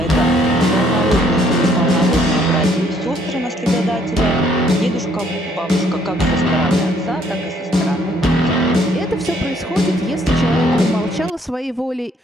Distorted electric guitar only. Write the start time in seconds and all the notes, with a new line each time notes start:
0.09 E2 B2
0.14 E3
1.10 E2 B2
1.15 E3
2.13 E2 B2 E3
2.38 E2 B2 E3
4.17 E2 B2 E3
4.42 E2 B2 E3
6.19 E2 B2 E3
6.45 E2 B2 E3
8.23 E2 B2 E3
8.48 E2 B2 E3
10.27 E2 B2 E3
10.52 E2 B2 E3